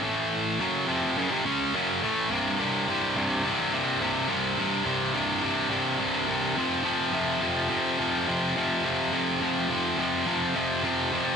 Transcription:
X:1
M:4/4
L:1/16
Q:1/4=106
K:none
V:1 name="Distorted electric guitar" clef=bass
[A,,E,A,]4 [^F,,_D,^F,]2 [=F,,C,=F,]2 [^F,,D,] [=F,,C,] [D,_A,_D]2 [^F,,D,^F,]2 [=A,,E,=A,]2 | [C,,G,,C,]2 [C,,G,,C,]2 [C,,G,,C,]2 [C,,G,,C,]2 [C,,G,,C,]2 [C,,G,,C,]2 [C,,G,,C,]2 [C,,G,,C,]2 | [C,,G,,C,]2 [C,,G,,C,]2 [C,,G,,C,]2 [C,,G,,C,]2 [C,,G,,C,]2 [C,,G,,C,]2 [C,,G,,C,]2 [F,,C,F,]2 | [F,,C,F,]2 [F,,C,F,]2 [F,,C,F,]2 [F,,C,F,]2 [F,,C,F,]2 [F,,C,F,]2 [F,,C,F,]2 [F,,C,F,]2 |
[F,,C,F,]2 [F,,C,F,]2 [F,,C,F,]2 [F,,C,F,]2 [F,,C,F,]2 [F,,C,F,]2 [F,,C,F,]2 [F,,C,F,]2 |]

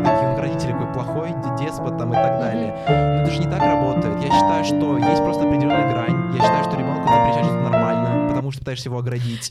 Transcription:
X:1
M:4/4
L:1/8
Q:1/4=86
K:Aphr
V:1 name="Grand piano"
[^cea]4 z2 [ceg]2 | [Adf]2 [dfa]2 [dgb]2 [Bdg]2 | [cf]2 [c_ea]2 [dfb]2 [B=e]2 |]
V:2 name="Grand piano" clef=bass
A,, E, ^C E C E,3 | D,, A,, D, F, G,, D, B, D | A,, F, A, C B,, F, B, D |]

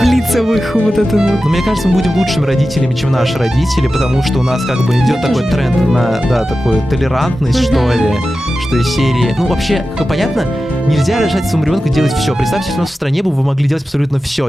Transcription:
X:1
M:4/4
L:1/8
Q:"Swing" 1/4=242
K:Am
V:1 name="Violin"
^g f e ^d =d2 z2 | z e g b c' b a ^f | g f e c3 z2 | z c e g a b c' e' |
^d' ^f a ^c' (3d' e' d' c' a | ^g f e ^d =d F ^G B | c f a ^f g2 z2 | z4 z c e a |
^g c' e' ^c' (3d' =c' d' e' d' | c' b a ^f g2 z2 | e d2 c4- c | e f3 z4 |
^d ^f2 ^g2 a g f |]
V:2 name="Accordion"
z8 | z8 | z8 | z8 |
z8 | z8 | z8 | z8 |
z8 | z8 | G G2 E4- E | A A3 z4 |
^F A2 B2 ^c B A |]
V:3 name="Steel-string acoustic guitar"
[E,B,D^G] z [E,B,DG] z [E,B,DG] z [E,B,DG] [B,DG] | [E,G,CEA] z [E,G,CEA] z [E,G,CEA] z [E,G,CEA] [CEA] | [E,G,CEA] z [E,G,CEA] z [E,G,CEA] z [E,G,CEA] [CEA] | [F,CEA] z [F,CEA] z [F,CEA] z [F,CEA] [CEA] |
[B,,^F,A,^D^F] z [B,,F,A,DF] z [B,,F,A,DF] z [B,,F,A,DF] [A,DF] | [E,B,D^G] z [E,B,DG] z [E,B,DG] z [E,B,DG] [B,DG] | [E,G,CEA] z [E,G,CEA] z [E,G,CEA] z [E,G,CEA] [CEA] | [D,F,CDA] z [D,F,CDA] z [D,F,CDA] z [D,F,CDA] [CDA] |
[E,B,D^G] z [E,B,DG] z [E,B,DG] z [E,B,DG] [B,DG] | [E,G,CEA] z [E,G,CEA] z [E,G,CEA] z [E,G,CEA] [CEA] | [E,G,CEA] z [E,G,CEA] z [E,G,CEA] z [E,G,CEA] [CEA] | [F,CEA] z [F,CEA] z [F,CEA] z [F,CEA] [CEA] |
[B,,^F,A,^D^F] z [B,,F,A,DF] z [B,,F,A,DF] z [B,,F,A,DF] [A,DF] |]
V:4 name="Upright bass" clef=bass
E,,4 B,,,4 | A,,,4 E,,,4 | A,,,4 E,,,4 | F,,,4 C,,4 |
B,,,4 ^F,,,4 | E,,4 B,,,4 | A,,,2 A,,,2 B,,,2 C,,2 | D,,2 B,,,2 C,,2 D,,2 |
E,,4 B,,,4 | A,,,4 E,,,4 | A,,,2 G,,,2 B,,,2 C,,2 | F,,2 E,,2 G,,2 A,,2 |
B,,2 ^G,,2 A,, z ^F,,2 |]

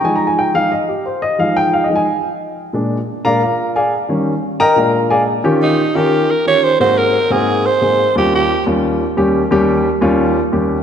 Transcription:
X:1
M:4/4
L:1/8
Q:1/4=177
K:Ebmix
V:1 name="Alto saxophone"
z8 | z8 | z8 | z8 |
z E2 G2 B d c | c B2 A2 c3 | G G2 z4 z | z8 |]
V:2 name="Grand piano"
(3a b a g f e G c e | f g (3f e a- a z3 | z3 [B=dfb] [FBdf]2 [Adfa] z | z3 [Begb] [FB=df]2 [Adfa] z |
[E,DFG]2 z [E,DFB]2 z [E,DFG] z | [A,,B,C_G]2 z [A,,B,CG]2 z [A,,B,CA] z | [E,,G,DF]2 z [E,,G,DF]2 z [E,,G,DG] z | [E,,G,DG]2 z [E,,G,DF]2 z [E,,G,DG] z |]
V:3 name="Grand piano" clef=bass
[F,A,E]3 [F,A,E] z4 | [F,A,E]3 [F,A,E] z4 | [B,,A,=D] z2 [B,,A,D] z4 | [E,G,D] z3 [B,,A,=D]4 |
z8 | z8 | z8 | z8 |]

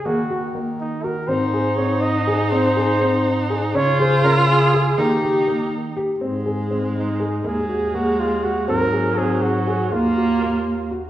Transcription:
X:1
M:5/8
L:1/8
Q:1/4=122
K:Abmix
V:1 name="Flugelhorn"
G2 z E B | c2 d e2 | c4 z | d c B A2 |
=G3 z2 | z3 E2 | A2 G F G | B2 A G2 |
F4 z |]
V:2 name="Grand piano"
B, G B,2 G | C A C2 A | C A C2 A | D A D2 A |
B, =G B,2 G | C A C2 A | B, G B,2 G | C A C2 A |
B, G B,2 G |]
V:3 name="Viola"
z4 z | E4- E- | E4- E | F4- F |
E4 z | A,4- A, | A,4- A, | G,4- G, |
B,4 z |]
V:4 name="Bass clarinet" clef=bass
E,4- E, | A,,4- A,,- | A,,4- A,, | D,4- D, |
E,4- E, | A,,4- A,, | E,,4- E,, | A,,4- A,, |
E,,4- E,, |]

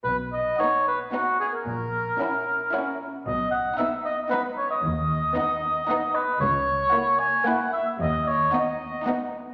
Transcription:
X:1
M:3/4
L:1/16
Q:1/4=113
K:B
V:1 name="Violin section"
z4 f4 f4 | z4 f4 f4 | z4 f4 f4 | z4 f4 f4 |
z4 f4 f4 | z4 f4 f4 |]
V:2 name="Oboe"
B2 d2 c2 B2 F2 G A- | A8- A2 z2 | d2 f2 e2 d2 B2 c d- | d8- d2 B2 |
c6 g2 f2 e2 | d2 c2 d4 z4 |]
V:3 name="Violin section"
z4 D4 D4 | z4 E4 E4 | z4 D4 D4 | z4 D4 D4 |
z4 E4 E4 | z4 D4 D4 |]
V:4 name="Viola section"
z4 B,4 B,4 | z4 C4 C4 | z4 B,4 B,4 | z4 B,4 B,4 |
z4 A,4 A,4 | z4 B,4 B,4 |]
V:5 name="Cello section" clef=bass
B,,4 z8 | A,,4 z8 | B,,4 z8 | D,,4 z8 |
C,,4 z8 | D,,4 z8 |]
V:6 name="Double bass section" clef=bass
B,,,4 z8 | A,,,4 z8 | B,,,4 z8 | D,,4 z8 |
C,,4 z8 | D,,4 z8 |]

